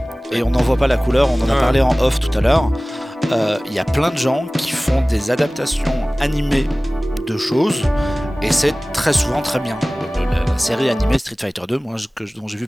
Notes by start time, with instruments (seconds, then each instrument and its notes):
Already playing: tonewheel organ B3 D4 G4, synth texture B4, synth bell E5
0.25 synth bell E4, closed hi-hat
0.43 sub bass A1
0.58 synth bell D4, snare, closed hi-hat
0.91 synth bell E5, closed hi-hat
1.10 snare
1.24 synth bell E4, open hi-hat
1.43 snare
1.54 tonewheel organ B3 D4, synth bell D4, closed hi-hat
1.60 tonewheel organ G4
1.75 kick
1.90 synth bell E5, snare, closed hi-hat
2.23 synth bell E4, closed hi-hat
2.41 kick
2.53 sub bass C2, tonewheel organ B3 D4, synth bell D4, kick, closed hi-hat
2.59 tonewheel organ E4
2.89 synth bell E5, closed hi-hat
3.22 synth bell E4, snare, closed hi-hat
3.41 snare
3.55 synth bell D4, closed hi-hat
3.73 closed hi-hat
3.88 synth bell E5, kick, closed hi-hat
4.07 snare
4.18 tonewheel organ B3 D4, synth bell E4, closed hi-hat
4.24 tonewheel organ E4
4.54 synth bell D4, snare, closed hi-hat
4.73 snare
4.86 sub bass C2, synth bell E5, snare, closed hi-hat
5.17 tonewheel organ A3 D4, synth bell E4, closed hi-hat
5.23 tonewheel organ F#4
5.37 snare, closed hi-hat
5.52 synth bell D4
5.70 sub bass D1, closed hi-hat
5.85 synth bell E5, snare, closed hi-hat
6.18 synth bell E4, closed hi-hat
6.49 sub bass D1, tonewheel organ A3 D4, synth bell D4, snare, closed hi-hat
6.55 tonewheel organ F#4
6.71 snare
6.84 synth bell E4, closed hi-hat
7.02 synth bell F#4, closed hi-hat
7.17 synth bell E4
7.35 synth bell F#4
7.50 synth bell E4, snare
7.68 synth bell E5, snare
7.81 sub bass E1, tonewheel organ G3 D4, violin section G3 E4 D5, muted trumpet D4, kick, closed hi-hat, impact
7.87 tonewheel organ F#4
8.16 closed hi-hat
8.35 muted trumpet D4
8.49 snare, closed hi-hat
8.69 snare
8.82 closed hi-hat
9.00 closed hi-hat
9.15 muted trumpet D4, kick, closed hi-hat
9.35 snare
9.46 tonewheel organ G3 D4, closed hi-hat
9.52 tonewheel organ F#4
9.81 snare, closed hi-hat
10.01 snare
10.14 sub bass E1, muted trumpet B3, closed hi-hat
10.32 kick
10.45 tonewheel organ G3 B3, violin section A3 G4, kick, closed hi-hat
10.50 tonewheel organ D4
10.66 muted trumpet A3
10.80 closed hi-hat
10.99 sub bass A1, muted trumpet A3
11.13 snare, closed hi-hat